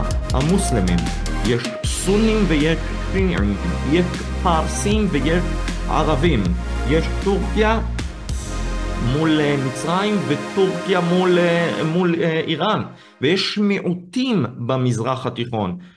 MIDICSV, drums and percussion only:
0, 0, Header, 1, 2, 480
1, 0, Start_track
1, 0, Key_signature, -4, "minor"
1, 0, Tempo, 384615
1, 374, Time_signature, 4, 2, 24, 8
1, 16812, End_track
2, 0, Start_track
2, 0, Title_t, "Drums"
2, 133, Note_on_c, 9, 36, 62
2, 134, Note_on_c, 9, 42, 67
2, 258, Note_off_c, 9, 36, 0
2, 259, Note_off_c, 9, 42, 0
2, 373, Note_on_c, 9, 36, 113
2, 374, Note_on_c, 9, 42, 80
2, 498, Note_off_c, 9, 36, 0
2, 498, Note_off_c, 9, 42, 0
2, 506, Note_on_c, 9, 40, 89
2, 614, Note_on_c, 9, 42, 67
2, 631, Note_off_c, 9, 40, 0
2, 739, Note_off_c, 9, 42, 0
2, 853, Note_on_c, 9, 42, 78
2, 977, Note_off_c, 9, 42, 0
2, 1093, Note_on_c, 9, 42, 68
2, 1218, Note_off_c, 9, 42, 0
2, 1227, Note_on_c, 9, 40, 83
2, 1333, Note_on_c, 9, 38, 119
2, 1333, Note_on_c, 9, 42, 81
2, 1351, Note_off_c, 9, 40, 0
2, 1458, Note_off_c, 9, 38, 0
2, 1458, Note_off_c, 9, 42, 0
2, 1572, Note_on_c, 9, 42, 72
2, 1697, Note_off_c, 9, 42, 0
2, 1813, Note_on_c, 9, 38, 59
2, 1813, Note_on_c, 9, 42, 79
2, 1938, Note_off_c, 9, 38, 0
2, 1938, Note_off_c, 9, 42, 0
2, 2054, Note_on_c, 9, 40, 63
2, 2054, Note_on_c, 9, 42, 70
2, 2179, Note_off_c, 9, 40, 0
2, 2179, Note_off_c, 9, 42, 0
2, 2294, Note_on_c, 9, 36, 102
2, 2419, Note_off_c, 9, 36, 0
2, 3254, Note_on_c, 9, 38, 104
2, 3379, Note_off_c, 9, 38, 0
2, 3974, Note_on_c, 9, 36, 61
2, 4099, Note_off_c, 9, 36, 0
2, 4214, Note_on_c, 9, 36, 116
2, 4339, Note_off_c, 9, 36, 0
2, 5173, Note_on_c, 9, 38, 103
2, 5298, Note_off_c, 9, 38, 0
2, 6134, Note_on_c, 9, 36, 106
2, 6259, Note_off_c, 9, 36, 0
2, 7094, Note_on_c, 9, 38, 101
2, 7219, Note_off_c, 9, 38, 0
2, 7815, Note_on_c, 9, 36, 61
2, 7939, Note_off_c, 9, 36, 0
2, 8055, Note_on_c, 9, 36, 103
2, 8179, Note_off_c, 9, 36, 0
2, 9015, Note_on_c, 9, 38, 104
2, 9139, Note_off_c, 9, 38, 0
2, 9974, Note_on_c, 9, 38, 76
2, 9975, Note_on_c, 9, 36, 101
2, 10099, Note_off_c, 9, 36, 0
2, 10099, Note_off_c, 9, 38, 0
2, 10348, Note_on_c, 9, 36, 98
2, 10348, Note_on_c, 9, 49, 75
2, 10473, Note_off_c, 9, 36, 0
2, 10473, Note_off_c, 9, 49, 0
2, 16812, End_track
0, 0, End_of_file